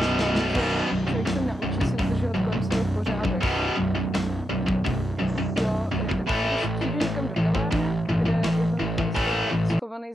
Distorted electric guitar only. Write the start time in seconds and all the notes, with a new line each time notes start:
Already playing: B1 F#2 B2
0.54 B1 F#2 B2
0.89 B1 F#2
1.07 B1 F#2
1.26 B1 F#2
1.62 B1 F#2
1.80 B1 F#2
1.98 B1 F#2
2.34 B1 F#2
2.52 B1 F#2
2.71 B1 F#2
3.07 B1 F#2
3.24 B1 F#2
3.41 B1 F#2 B2
3.76 B1 F#2
3.95 B1 F#2
4.14 B1 F#2
4.49 B1 F#2
4.66 B1 F#2
4.84 B1 F#2
5.19 B1 F#2
5.38 B1 F#2
5.56 B1 F#2
5.92 B1 F#2
6.09 B1 F#2
6.27 A2 E3 A3
6.62 A2 E3
6.81 A2 E3
7.00 A2 E3
7.36 A2 E3
7.55 A2 E3
7.71 A2 E3
8.09 A2 E3
8.25 A2 E3
8.43 A2 E3
8.79 A2 E3
8.98 A2 E3
9.15 A2 E3 A3
9.51 A2 E3
9.70 A2 E3